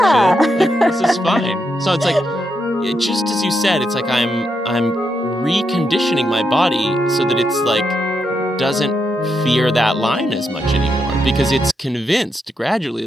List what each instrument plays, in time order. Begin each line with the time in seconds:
Already playing: french horn section A3, clarinet A4, oboe C5, flute section D#5
0.21 french horn section A#3, clarinet C#5, oboe C#5, flute section F5
0.69 clarinet C5
0.87 clarinet A#4
1.03 clarinet F4
1.15 french horn section F#3, clarinet F#4, oboe C#5, flute section A#5
1.64 french horn section C#3
2.12 clarinet G#4
2.25 clarinet A#4
2.33 french horn section F#3, clarinet C5
2.50 clarinet G#4
2.57 french horn section A#3, clarinet A#4
2.73 clarinet G#4
2.85 clarinet F#4
2.96 clarinet F4
3.05 french horn section G#3, clarinet D#4, oboe C5, flute section G#5
3.78 clarinet G#4
4.00 french horn section A#3, clarinet C5, oboe C#5, flute section F5
4.48 clarinet A#4
4.96 clarinet G#4, flute section F#5
5.21 clarinet F#4
5.66 clarinet F#4
5.89 french horn section C4, clarinet F4, oboe C5, flute section G#5
6.37 clarinet D#4
6.83 french horn section C#3, clarinet F4, oboe C#5, flute section G#5
7.54 clarinet G#4
7.76 french horn section F#3, clarinet C5, oboe C#5, flute section F#5
8.24 clarinet A#4, oboe C#5, flute section F#5
8.71 french horn section G#3, clarinet G#4, oboe C5, flute section D#5
9.18 french horn section D#3
9.90 french horn section G#3
10.14 french horn section C4, violin section G#5
10.31 violin section D#5
10.47 violin section F#5
10.61 double bass section C#2, cello section C#3, viola section F3 F4, violin section G#4 C#5 G#5
10.85 viola section F3 F4, violin section G#4 C#5
11.09 double bass section C#2, cello section C#3, viola section F3 F4, violin section G#4 C#5 A#5
11.25 violin section G#5
11.33 viola section F3 F4, violin section G#4 C#5
11.43 violin section A#5
11.56 double bass section C#2, cello section C#3, viola section F3 F4, violin section G#4 C#5 G#5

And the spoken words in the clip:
Yeah. like, this is fine. So it's like, just as you said, it's like I'm, I'm reconditioning my body so that it's like, doesn't fear that line as much anymore because it's convinced gradually.